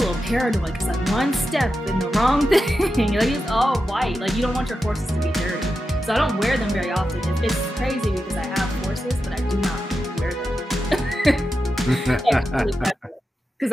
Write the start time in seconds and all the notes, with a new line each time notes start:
Already playing: D#3 F#3 A#3 F5
0.00 D#1, snare, closed hi-hat
0.13 D#3, closed hi-hat
0.27 D#1 F#3, closed hi-hat
0.40 A#3, closed hi-hat
0.53 D#1 D#3, kick, closed hi-hat
0.67 D#3, closed hi-hat
0.80 A#1 F#3 F#4, closed hi-hat
0.93 A#3, closed hi-hat
1.07 D#1 D#3, snare, closed hi-hat
1.20 D#3, closed hi-hat
1.34 D#1 F#3, snare, closed hi-hat
1.47 A#3, closed hi-hat
1.60 D#1 D#3 A#4, kick, closed hi-hat
1.74 D#3, closed hi-hat
1.87 D#1 F#3, closed hi-hat
2.01 A#3, closed hi-hat
2.14 D#1 D#3, snare, closed hi-hat
2.28 D#3, closed hi-hat
2.41 D#1 F#3 A#4, closed hi-hat
2.54 A#3, closed hi-hat
2.68 D#1 D#3 G#4, kick, closed hi-hat
2.81 D#3, closed hi-hat
2.94 A#1 F#3, closed hi-hat
3.08 A#3, closed hi-hat
3.21 D#1 D#3 F#4, snare, closed hi-hat
3.35 D#3, closed hi-hat
3.48 D#1 F#3, closed hi-hat
3.61 A#3, closed hi-hat
3.75 D#1 D#3, kick, closed hi-hat
3.88 D#3, closed hi-hat
4.02 D#1 F#3, closed hi-hat
4.15 A#3, closed hi-hat
4.28 D#1 D#3, snare, closed hi-hat
4.42 D#3, closed hi-hat
4.55 D#1 F#3, closed hi-hat
4.69 A#3, closed hi-hat
4.82 G#1 D#3 G#3 B3 F#4, kick, closed hi-hat
4.95 D#3, closed hi-hat
5.09 D#2 G#3 D#5, closed hi-hat
5.22 B3, closed hi-hat
5.35 G#1 D#3, snare, clap, closed hi-hat
5.49 D#3, closed hi-hat
5.62 G#1 G#3, snare, closed hi-hat
5.76 B3, closed hi-hat
5.89 G#1 D#3 D#5, kick, closed hi-hat
6.03 D#3, closed hi-hat
6.16 G#1 G#3, closed hi-hat
6.29 B3, closed hi-hat
6.43 G#1 D#3, snare, clap, closed hi-hat
6.56 D#3, closed hi-hat
6.69 G#1 G#3 C#5, closed hi-hat
6.83 B3, closed hi-hat
6.96 G#1 D#3 G#4 B4, kick, closed hi-hat
7.10 D#3, closed hi-hat
7.23 D#2 G#3 C#5, closed hi-hat
7.36 B3, closed hi-hat
7.50 G#1 D#3, snare, clap, closed hi-hat
7.63 D#3, closed hi-hat
7.77 G#1 G#3, closed hi-hat
7.90 B3, closed hi-hat
8.03 G#1 D#3, kick, closed hi-hat
8.17 D#3, closed hi-hat
8.30 G#1 G#3, closed hi-hat
8.44 B3, closed hi-hat
8.57 G#1 D#3, snare, clap, closed hi-hat
8.70 D#3, closed hi-hat
8.84 G#1 G#3, closed hi-hat
8.97 B3, closed hi-hat
9.10 F1 F3 G#4, kick, closed hi-hat
9.24 F3, closed hi-hat
9.37 B1 B3 G#4, closed hi-hat
9.51 F4, closed hi-hat
9.64 F1 F3, snare, clap, closed hi-hat
9.78 F3, closed hi-hat
9.91 F1 B3, snare, closed hi-hat
10.04 F4, closed hi-hat
10.18 F1 F3 B4, kick, closed hi-hat
10.31 F3, closed hi-hat
10.44 F1 B3, closed hi-hat
10.58 F4, closed hi-hat
10.71 F1 F3 G#4, snare, clap, closed hi-hat
10.85 F3, closed hi-hat
10.98 F1 B3 G#4, closed hi-hat
11.11 F4, closed hi-hat
11.25 F1 F3, kick, closed hi-hat
11.38 F3, closed hi-hat
11.52 B1 B3, closed hi-hat
11.65 F4, closed hi-hat
11.78 F1 F3, snare, clap, closed hi-hat
11.92 F3, closed hi-hat
12.05 F1 B3, closed hi-hat
12.19 F4, closed hi-hat
12.32 F1 F3, kick, closed hi-hat
12.45 F3, closed hi-hat
12.59 F1 B3, closed hi-hat
12.72 F4, closed hi-hat
12.86 F3, snare, clap, closed hi-hat